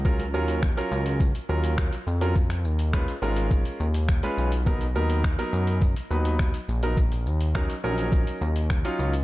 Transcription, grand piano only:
0.05 0.22 F#3 medium
0.05 0.23 C#4 medium
0.05 0.23 F4 medium
0.05 0.23 A#4 medium
0.34 0.60 F#3 medium
0.34 0.60 C#4 medium
0.34 0.60 F4 medium
0.34 0.60 A#4 loud
0.77 1.21 F#3 medium
0.77 1.21 C#4 medium
0.77 1.21 F4 medium
0.77 1.21 A#4 loud
1.49 1.93 F#3 medium
1.49 1.93 C#4 medium
1.49 1.93 F4 medium
1.49 1.93 A#4 medium
2.21 2.36 F#3 medium
2.21 2.36 C#4 medium
2.21 2.36 F4 medium
2.21 2.36 A#4 medium
2.93 3.11 G#3 medium
2.93 3.11 C#4 medium
2.93 3.11 F4 medium
2.93 3.11 B4 medium
3.22 3.84 G#3 medium
3.22 3.84 C#4 medium
3.22 3.84 F4 medium
3.22 3.84 A#4 loud
4.23 4.50 G#3 medium
4.23 4.50 C#4 medium
4.23 4.50 F4 medium
4.23 4.50 B4 loud
4.66 4.84 F#3 medium
4.66 4.84 B3 medium
4.66 4.84 D#4 medium
4.66 4.84 A#4 medium
4.95 5.22 F#3 medium
4.95 5.22 B3 medium
4.95 5.22 D#4 medium
4.95 5.22 A#4 loud
5.38 5.82 F#3 medium
5.38 5.82 B3 medium
5.38 5.83 D#4 medium
5.38 5.83 A#4 loud
6.10 6.54 F#3 medium
6.10 6.55 B3 medium
6.10 6.55 D#4 medium
6.10 6.55 B4 medium
6.83 6.97 F#3 medium
6.83 6.97 B3 medium
6.83 6.97 D#4 medium
6.83 6.97 A#4 medium
7.55 7.72 F#3 medium
7.55 7.72 C#4 medium
7.55 7.73 D#4 medium
7.55 7.73 A#4 medium
7.84 8.45 F#3 medium
7.84 8.45 C#4 medium
7.84 8.45 D#4 medium
7.84 8.45 A#4 loud
8.84 9.11 F#3 medium
8.84 9.11 C#4 medium
8.84 9.11 D#4 medium
8.84 9.11 F4 loud

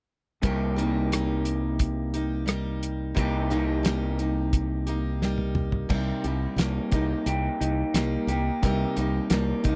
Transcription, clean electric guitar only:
0.42 3.14 C3 medium
0.42 3.15 G3 medium
0.42 3.16 A#3 medium
0.42 3.16 D#4 medium
0.42 3.17 G4 medium
3.15 5.87 C3 medium
3.15 5.88 G3 medium
3.15 5.88 A#3 medium
3.15 5.88 D#4 loud
3.15 5.89 G4 loud
5.90 7.61 C3 medium
6.25 8.96 G3 medium
6.58 7.93 A#3 medium
6.94 7.60 D#4 medium
7.27 8.28 G4 medium
7.60 9.64 D#4 medium
7.94 9.29 A#3 medium
8.29 9.76 G4 medium
8.62 9.76 C3 medium
8.97 9.76 G3 medium
9.30 9.76 A#3 medium
9.64 9.76 D#4 medium

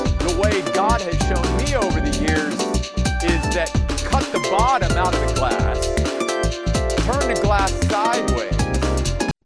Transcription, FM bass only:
0.05 0.37 E1 loud
0.43 0.49 E2 medium
0.89 0.95 B1 medium
1.12 1.22 G1 medium
1.21 1.63 B1 loud
1.67 1.78 E1 medium
1.90 2.22 E1 loud
2.28 2.34 E2 medium
2.74 2.80 B1 medium
2.97 3.03 B1 medium
3.28 3.39 B1 loud
3.75 4.06 D1 loud
4.12 4.19 D2 medium
4.59 4.65 A1 medium
4.82 4.92 F1 medium
4.90 5.33 A1 loud
5.36 5.47 D1 medium
5.59 5.91 D1 loud
5.97 6.03 D2 medium
6.43 6.49 A1 medium
6.66 6.72 A1 medium
6.98 7.09 A1 loud
7.44 7.76 F1 loud
7.82 7.88 F2 loud
8.28 8.34 C2 medium
8.51 8.61 G#1 medium
8.59 9.02 C2 loud
9.06 9.17 F1 medium

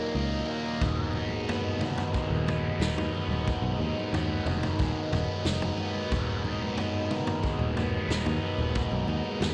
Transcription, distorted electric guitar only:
0.00 1.66 D#2 medium
0.00 1.81 D#3 medium
0.00 0.81 F#3 medium
0.00 0.47 A#3 medium
0.00 0.15 D#4 medium
0.15 1.14 D#4 medium
0.48 0.81 A#3 medium
0.80 2.47 G#2 medium
1.15 2.79 D#4 medium
1.48 2.46 B3 medium
1.81 4.47 D#3 medium
2.13 4.81 G#3 medium
2.47 3.14 B3 medium
2.80 3.80 D#4 medium
3.14 4.14 B3 medium
3.48 5.13 G#2 medium
3.80 5.47 D#4 medium
4.15 5.14 B3 medium
4.48 7.10 D#3 medium
4.81 7.43 G#3 medium
5.14 5.79 B3 medium
5.47 6.44 D#4 medium
5.79 6.77 B3 medium
6.14 7.78 G#2 medium
6.45 8.09 D#4 medium
6.77 7.75 B3 medium
7.10 9.54 D#3 medium
7.44 9.09 G#3 medium
7.76 8.40 B3 medium
8.09 9.07 D#4 medium
8.42 9.40 B3 medium
8.75 9.54 G#2 medium
9.09 9.54 D#4 medium
9.42 9.54 B3 medium

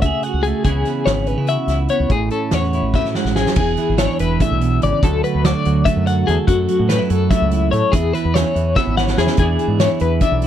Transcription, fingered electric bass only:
0.00 0.11 C#2 medium
0.34 0.52 C#2 medium
0.65 0.83 C#2 medium
1.06 1.34 G#1 medium
1.37 1.56 C#3 medium
1.67 1.86 C#2 medium
2.00 2.09 C#2 medium
2.09 2.28 A1 medium
2.52 2.80 E2 medium
2.82 3.01 A1 medium
3.25 3.43 A1 medium
3.56 3.75 E1 medium
3.89 4.07 G#1 medium
4.20 4.38 E1 medium
4.51 4.78 B1 medium
4.84 4.92 G#1 loud
5.03 5.21 D2 loud
5.35 5.52 D2 medium
5.66 5.84 D2 medium
5.97 6.23 F#2 medium
6.29 6.37 E2 loud
6.48 6.66 F#2 medium
6.80 6.97 A2 medium
7.10 7.28 F#2 medium
7.42 7.69 C#2 medium
7.73 7.82 A2 loud
7.93 8.11 E2 medium
8.25 8.43 E2 medium
8.55 8.74 E2 medium
8.87 9.14 G#1 medium
9.18 9.27 E2 loud
9.38 9.56 E2 medium
9.68 9.87 G#2 medium
10.01 10.19 E2 medium
10.32 10.46 B1 medium

